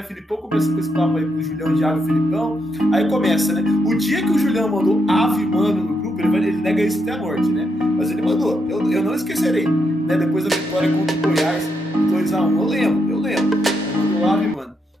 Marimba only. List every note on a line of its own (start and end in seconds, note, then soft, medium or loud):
0.51 0.67 E3 medium
0.51 0.68 C#4 medium
0.51 0.68 D#4 loud
0.95 1.10 E3 medium
0.95 1.10 C#4 medium
0.95 1.10 D#4 medium
1.66 2.06 E3 medium
1.66 2.06 C#4 medium
1.66 2.06 D#4 medium
2.09 2.24 E3 medium
2.09 2.24 C#4 medium
2.09 2.24 D#4 medium
2.80 3.20 G#3 medium
2.80 3.20 C4 medium
2.80 3.20 D#4 medium
3.24 3.63 G#3 medium
3.24 3.63 C4 medium
3.24 3.63 D#4 medium
3.66 3.92 G#3 medium
3.66 3.92 C4 medium
3.66 3.93 D#4 medium
4.23 4.39 G#3 medium
4.23 4.39 C4 medium
4.23 4.39 D#4 medium
4.80 4.96 G#3 medium
4.80 4.96 C4 medium
4.80 4.96 D#4 medium
5.09 5.25 F#3 medium
5.09 5.25 A3 medium
5.09 5.25 D#4 medium
5.52 5.67 F#3 medium
5.52 5.67 A3 medium
5.52 5.67 D#4 medium
6.23 6.63 F#3 medium
6.23 6.63 A3 medium
6.23 6.63 D#4 loud
6.66 6.81 F#3 medium
6.66 6.81 A3 medium
6.66 6.81 D#4 medium
7.37 7.77 F#3 medium
7.37 7.77 B3 medium
7.37 7.78 D#4 medium
7.81 8.20 F#3 medium
7.81 8.20 B3 medium
7.81 8.20 D#4 medium
8.23 8.49 F#3 medium
8.23 8.49 B3 medium
8.23 8.50 D#4 medium
8.80 8.96 F#3 medium
8.80 8.96 B3 medium
8.80 8.96 D#4 medium
9.37 9.53 F#3 medium
9.37 9.53 B3 medium
9.37 9.53 D#4 medium
9.66 9.82 E3 medium
9.66 9.82 C#4 medium
9.66 9.82 D#4 medium
10.09 10.24 E3 medium
10.09 10.24 C#4 medium
10.09 10.24 D#4 medium
10.80 11.20 E3 medium
10.80 11.20 C#4 medium
10.80 11.20 D#4 medium
11.24 11.38 E3 medium
11.24 11.38 C#4 medium
11.24 11.38 D#4 medium
11.94 12.34 G#3 medium
11.94 12.35 C4 medium
11.94 12.35 D#4 loud
12.38 12.77 G#3 medium
12.38 12.77 C4 medium
12.38 12.77 D#4 medium
12.80 13.06 G#3 medium
12.80 13.07 C4 medium
12.80 13.07 D#4 medium
13.37 13.53 G#3 medium
13.37 13.53 C4 medium
13.37 13.53 D#4 medium
13.94 14.10 G#3 medium
13.94 14.10 C4 medium
13.94 14.11 D#4 medium
14.23 14.39 F#3 medium
14.23 14.39 A3 medium
14.23 14.39 D#4 loud